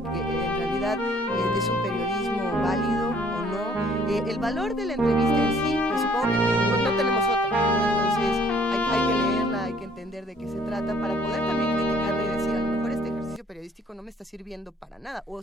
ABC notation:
X:1
M:4/4
L:1/8
Q:1/4=94
K:Eb
V:1 name="Cornet"
G3 B c2 G2 | A2 F E4 z | G3 A B2 G2 | A2 G F4 z |
E8 |]
V:2 name="Flugelhorn"
G3 B c2 G2 | A2 F E4 z | G3 A B2 G2 | A2 G F4 z |
E8 |]
V:3 name="French horn"
B,2 C B, G, A, B, B, | C B, A,2 A,2 C2 | B, D E C B, G,2 z | A,2 B,2 C2 B, z |
B,8 |]
V:4 name="Trombone"
B, z3 B, z3 | A, z3 A, z3 | B, z3 B, z3 | B, z3 B, z3 |
G,8 |]
V:5 name="Tuba" clef=bass
E,,2 z2 B,,,2 z2 | E,,2 z2 E,,2 z2 | E,,2 z2 B,,,2 z2 | E,,2 z2 E,,2 z2 |
E,,8 |]